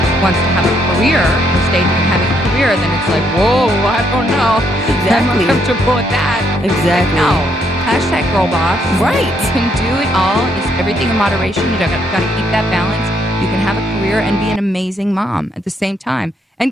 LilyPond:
<<
  \new Staff \with { instrumentName = "Distorted electric guitar" } { \time 4/4 \key g \mixolydian \tempo 4 = 99 <f, c f a c'>8 <c f a c'>8 <f, c f a c'>16 <f a c'>8 <f a c'>8 <f a c'>8 <f a c'>16 <f, c f a c'>16 <f a c'>16 <c f a c'>16 <f a c'>16 | <g, d g b d'>8. <g b d'>16 <g, d g b d'>8 <d g b d'>8 <d g b d'>16 <g b d'>8. <g, d g b d'>8 <d g b d'>16 <g b d'>16 | <g, d g b d'>8. <g b d'>16 <g, d g b d'>8 <d g b d'>8 <d g b d'>16 <g b d'>8. <g, d g b d'>8 <d g b d'>16 <g b d'>16 | <f, c f a c'>8. <f a c'>16 <f, c f a c'>8 <c f a c'>8 <c f a c'>16 <f a c'>8. <f, c f a c'>8 <c f a c'>16 <f a c'>16 |
<f, c f a c'>8. <f a c'>16 <f, c f a c'>8 <c f a c'>8 <c f a c'>16 <f a c'>8. <f, c f a c'>8 <c f a c'>16 <f a c'>16 | <a, e a>1 | }
  \new Staff \with { instrumentName = "Picked electric bass" } { \clef bass \time 4/4 \key g \mixolydian f,,8 f,,8 f,,4 f,,4 f,,8 f,,8 | g,,8 g,,8 g,,8 g,,8 g,,8 g,,8 g,,8 g,,8 | g,,8 g,,8 g,,8 g,,8 g,,8 g,,8 g,,8 g,,8 | f,,8 f,,8 f,,8 f,,8 f,,8 f,,8 f,,8 f,,8 |
f,,8 f,,8 f,,8 f,,8 f,,8 f,,8 f,,8 f,,8 | a,,1 | }
  \new DrumStaff \with { instrumentName = "Drums" } \drummode { \time 4/4 <hh bd>8 hh8 <hh sn>8 hh8 <hh bd>8 <hh bd>8 tommh8 toml16 tomfh16 | <cymc bd>8 hh8 <hh sn>8 <hh bd>8 hh8 hh8 <hh sn>8 <hh bd>8 | <hh bd>8 hh8 <hh sn>8 <hh bd>8 hh8 hh8 <hh sn>8 <hh bd>8 | <hh bd>8 hh8 <hh sn>8 <hh bd>8 hh8 hh8 <hh sn>8 <hh bd>8 |
<hh bd>8 hh8 <hh sn>8 <hh bd>8 hh8 hh8 <hh sn>8 <hh bd>8 | sn4 r4 r4 r4 | }
>>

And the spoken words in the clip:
wants to have a career or stay doing having a career, then it's like whoa, I don't know. exactly I'm uncomfortable with that. It's like, Exactly. no. Hashtag girl boss. Right. You can do it all. It's everything in moderation. You got, got to keep that balance. You can have a career and be an amazing mom at the same time, and